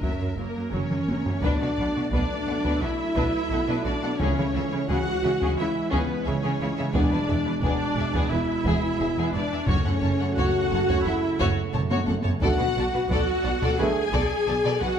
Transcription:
Already playing: A#4
0.01 F#1 F#2 F#3 C#4 E5, taiko
0.20 F#2 F#3
0.36 F#1 F#2 F#3 A#3 A#4
0.56 F#2 F#3
0.70 F#1 F#2 F#3 C#4 C#5, taiko mid
0.90 F#2 F#3, taiko mid
1.08 F#1 F#2 F#3, taiko high
1.26 F#2 F#3, taiko low
1.42 B1 B2 F#3 A3 D4 B4 D5, taiko
1.61 B2 F#4 D5
1.77 B1 B2 A4 F#5
1.96 B2 F#4 D5
2.11 B1 B2 D4 B4 D5, taiko
2.47 B1 B2 A4 F#5
2.65 B2 D4 B4, taiko
2.81 B1 B2 E4 F#4 D5 E5
3.16 B1 B2 D4 B4, taiko
3.51 B1 B2 A4 F#5
3.67 B2 D4 B4
3.84 B1 B2 D4 F#4 D5
4.03 B2 A4 F#5
4.18 C#2 C#3 E3 C#4 G#4 C#5, taiko
4.38 C#3 E4 C#5
4.55 C#2 C#3 G#4 E5
4.71 C#3 E4 C#5
4.89 C#2 C#3 G#3 C#4 F#4 G#4 F#5, taiko
5.24 C#2 C#3 G#4 E5
5.41 C#3 C#4 G#4, taiko
5.58 C#2 C#3 E4 C#5 E5
5.91 C#2 C#3 B3 C#4 G#4 B4, taiko
6.25 C#2 C#3 C#4 G#4 C#5 E5
6.43 C#3 C#4 G#4
6.61 C#2 C#3 E4 C#5
6.78 C#3 G#4 E5
6.93 E1 E2 B2 B3 D4 G#4 D5, taiko
7.12 E2 E4 B4
7.28 E1 E2 G#4 E5
7.46 E2 E4 B4
7.62 E1 E2 B3 D4 G#4 D5, taiko
7.96 E1 E2 G#4 E5
8.13 E2 B3 G#4, taiko
8.30 E1 E2 E4 B4 E5
8.65 E1 E2 B3 G#4, taiko
8.99 E1 E2 G#4 E5
9.17 E2 B3 G#4
9.31 E1 E2 D4 E4 B4 D5
9.51 E2 G#4 E5
9.66 F#1 F#2 C#3 A3 C#4 F#4 C#5, taiko
9.86 F#2 A4 F#5
10.02 F#1 F#2 C#5 A5
10.20 F#2 A4 F#5
10.36 F#1 F#2 F#4 C#5 F#5, taiko
10.72 F#1 F#2 C#5 A5
10.89 F#2 F#4 C#5, taiko
11.05 F#1 F#2 E4 A4 E5 F#5
11.39 F#1 F#2 F#4 C#5, taiko
11.74 F#1 F#2 C#5 A5, taiko low-mid
11.90 F#2 F#4 C#5, taiko high
12.06 F#1 F#2 A4 F#5, taiko high
12.23 F#2 C#5 A5, taiko low
12.41 B1 B2 D3 A3 F#4 A4 D5 F#5, taiko
12.58 B2 B4 F#5
12.76 B1 B2 D5 A5
12.94 B2 B4 F#5
13.09 B1 B2 F#4 A4 D5 F#5, taiko
13.44 B1 B2 D5 A5
13.62 B2 A4 D5, taiko
13.78 B1 B2 D3 A3 G#4 B4 F#5 G#5
14.12 B1 B2 A4 D5, taiko
14.47 B1 B2 D5 A5
14.64 B2 A4 D5
14.81 B1 B2 F#4 B4 F#5

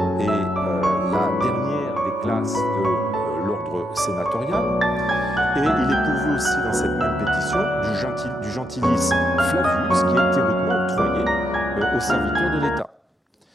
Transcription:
Already playing: F#2 C#4
0.00 F#4 A4 A5
0.28 E5 E6
0.56 D5 D6
0.83 C#5 C#6
1.11 G#2 C#4 F4 G#4 B4 B5
1.41 D5 D6
1.96 C#5 C#6
2.24 A2 A3 C#4 F#4
2.55 B4 B5
2.85 C#5 C#6
3.14 A4 A5
3.97 D5 D6
4.26 C#5 C#6
4.52 B1 A3 B3 F#4 D5 D6
4.81 A5 A6
5.09 G#5 G#6
5.37 F#5 F#6
5.64 C#2 F#3 A#3 F#4 E5 E6
5.92 G5 G6
6.45 F#5 F#6
6.70 D2 F#3 B3 F#4
7.01 E5 E6
7.27 F#5 F#6
7.53 D5 D6
8.82 F2 G#3 B3 C#4 C#5 C#6
9.11 G#5 G#6
9.38 F5 F6
9.64 D#5 D#6
9.89 F#2 F#3 A#3 C#4 C#5 C#6
10.17 F5 F6
10.70 F#5 F#6
10.97 C#2 G#3 B3 F4 D5 D6
11.27 A#5 A#6
11.54 G#5 G#6
11.81 F#5 F#6
12.07 D2 G#3 A#3 F4 F5 F6
12.35 G#5 G#6
12.63 A#4 A#5

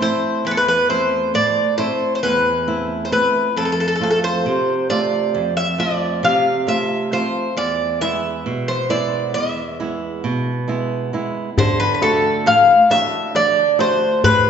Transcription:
Already playing: A2
0.00 A3 C4 E4 C5
0.45 E2 B4
0.51 A4
0.57 B4
0.68 B4
0.89 A3 C4 E4 C5
1.34 A2 D5
1.78 A3 C4 E4 C5
2.15 C5
2.23 E2 B4
2.67 A3 C4 E4
3.05 C5
3.12 A3 C4 E4 B4
3.56 F2 A4
3.65 A4
3.72 A4
3.80 A4
3.88 A4
3.96 A4
4.00 A3 C4 F4 A4
4.11 A4
4.24 C5
4.46 C3
4.89 A3 C4 F4 D5
5.35 F2
5.57 E5
5.78 A3 C4 F4 D5
6.23 C3 F5
6.67 A3 C4 F4 E5
7.12 A3 C4 F4 C5
7.57 E2 D5
8.01 G#3 B3 E4 E5
8.46 B2
8.68 C5
8.89 G#3 B3 E4 D5
9.34 E2 E5
9.80 G#3 B3 E4
10.24 B2
10.68 G#3 B3 E4
11.13 G#3 B3 E4
11.58 D3 C5, darbuka dum
11.80 B4, darbuka tek
11.94 B4
12.02 A3 D4 F#4 A4, darbuka tek
12.46 A2 F5, darbuka tek
12.90 A3 D4 F#4 E5, darbuka tek
13.35 D3 D5, darbuka tek
13.79 A3 D4 F#4 C5, darbuka tek
14.24 A2 B4, darbuka dum

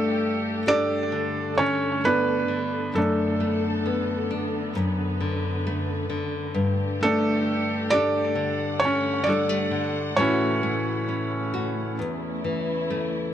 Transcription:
Already playing: G2 D3 A3 D4 G4 A4
0.67 D4 G4 A4 D5
1.12 D3 A4
1.57 D3 C#4 C#5
2.04 A3 B3 D4 B4
2.48 D3
2.93 F#2 B3 A4
2.98 A3 D4
3.40 A3
3.86 B3
4.31 D4
4.75 F#2 B4
5.21 D3
5.67 A3
6.10 D3
6.54 G2 A3 G4
7.01 A3 D4 A4
7.90 D4 G4 A4 D5
8.35 D3 F#5
8.80 D3 C#5
8.85 C#4
9.24 G3 D5
9.29 D4 A4
9.49 A3
9.71 D3
10.16 A2 C#3 E3 A3 C#4 F#4 C#5
10.21 C#4 E4 F#4
10.63 A3
11.09 C#4
11.54 F#4
11.97 E2 E4
12.44 E3
12.90 A3

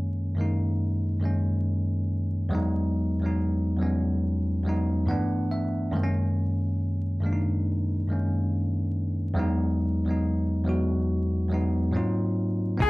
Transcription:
Already playing: F#2 D#3 G#3 A#3 C#4
0.36 F#2 D#3 G#3
0.40 A#3 D#4
1.20 F#2 D#3 G#3
1.24 A#3 C#4
2.49 E2 F#3 G#3
2.53 B3 D#4
3.20 E2 F#3 G#3
3.25 B3 D#4
3.77 E2 F#3 G3
3.81 B3 C#4
3.86 G#3
4.64 E2 F#3 G#3
4.68 B3 D#4
5.06 G2 E3 A3 F#5
5.10 B3 D4
5.52 E5
5.92 F#2 D#3 G#3
5.96 A#3 C4
6.03 C#4
7.20 F#2 D#3 G#3
7.25 A#3 D4
7.33 D#4
8.07 F#2 D#3 G#3
8.11 A#3 C#4
9.34 E2 F#3 G#3 B3
9.39 D#4
10.05 E2 F#3 G#3
10.09 B3 D#4
10.64 E2 F#3 G#3
10.68 B3 F#4
11.49 E2 F#3 G#3
11.53 B3 D#4
11.92 G#2 F#3 A#3 C4
11.96 D#4 F4
12.78 C#2 B3 D#4 F4, kick
12.82 G#4, shaker

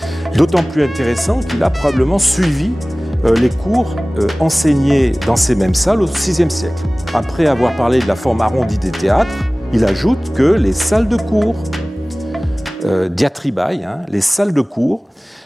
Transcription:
Already playing: E2 E3 F#3 C#4 D#4 F#4 G#4 C#5
0.02 low woodblock, shaker
0.25 low woodblock
0.49 shaker
0.57 clap
0.81 E2 C#5
0.95 shaker
1.04 shaker
1.18 low woodblock
1.27 kick
1.41 shaker
1.50 clap
1.65 kick, shaker
1.74 C#2 E5
1.88 shaker
1.97 B1 F#3, kick
2.32 B4, shaker
2.43 clap
2.67 D#2
2.81 shaker
2.90 shaker
3.13 kick
3.28 shaker
3.36 clap
3.51 kick, shaker
3.74 low woodblock, shaker
3.97 low woodblock
4.21 shaker
4.29 clap
4.53 D#2
4.67 shaker
4.76 shaker
4.90 low woodblock
4.99 kick
5.14 shaker
5.22 clap
5.37 kick, shaker
5.45 B1
5.60 shaker
5.69 C#2 E3, kick
6.07 G#4, shaker
6.15 clap
6.38 E2
6.53 shaker
6.62 shaker
6.85 kick
6.99 shaker
7.08 C#5, clap
7.22 C#5, kick, shaker
7.46 low woodblock, shaker
7.54 G#4
7.69 low woodblock
7.92 shaker
8.01 clap
8.24 E2
8.39 shaker
8.48 shaker
8.62 low woodblock
8.71 kick
8.86 shaker
8.94 clap
9.09 kick, shaker
9.17 C#2 F#4
9.32 shaker
9.40 B1 F#3, kick
9.79 shaker
9.88 clap
10.03 B4
10.11 D#2
10.25 shaker
10.34 shaker
10.57 kick
10.72 shaker
10.81 clap
10.95 kick, shaker
11.18 low woodblock, shaker
11.42 low woodblock, shaker
11.65 shaker
11.74 clap
11.96 D#2
12.11 shaker
12.20 shaker
12.34 low woodblock
12.43 kick
12.57 D#2, shaker
12.66 clap
12.81 shaker

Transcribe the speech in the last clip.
d'autant plus intéressant qu'il a probablement suivi euh, les cours euh, enseignés dans ces mêmes salles au VIe siècle. Après avoir parlé de la forme arrondie des théâtres, il ajoute que les salles de cours, euh, hein, les salles de cours,